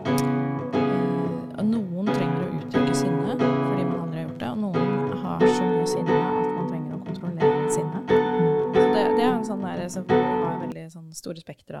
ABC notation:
X:1
M:4/4
L:1/16
Q:"Swing 16ths" 1/4=90
K:C#phr
V:1 name="Nylon-string guitar" clef=bass
[C,E,B,CG]3 [C,E,] [C,E,B,CG]3 [C,E,]2 [C,E,] [C,E,]2 [C,E,B,CG]2 [C,E,] [C,E,] | [C,E,B,CG]3 [C,E,] [C,E,B,CG]3 [C,E,]2 [C,E,] [C,E,]2 [C,E,B,CG]2 [C,E,] [C,E,] | [D,F,B,FA]3 [D,F,] [D,F,B,FA]3 [D,F,]2 [D,F,] [D,F,] [D,F,] [D,F,B,FA]2 [D,F,] [D,F,] | [D,F,B,FA]3 [D,F,] [D,F,B,FA]3 [D,F,]2 [D,F,] [D,F,] [D,F,] [D,F,B,FA]2 [D,F,] [D,F,] |]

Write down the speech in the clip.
uh, noen trenger å uttrykke sinne fordi man aldri har gjort det. Og noen har så mye sinne at man trenger å kontrollere sinne. Mm. Så det, det, er en sånn der, så, hvor du har veldig sånn store spekter